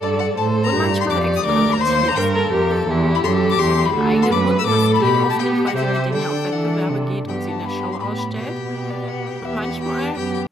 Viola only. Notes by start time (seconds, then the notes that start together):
Already playing: A4
0.37 A4
0.73 G4
1.45 A#4
1.80 C5
2.17 A#4
2.53 G4
2.89 E4
3.24 A4
3.59 G4
3.95 A4
4.31 B4
4.67 A4
5.02 G4
5.75 C5
6.14 A4
7.28 B3
7.64 B3
8.00 B3
8.37 B3
9.44 B3
9.80 B3
10.17 B3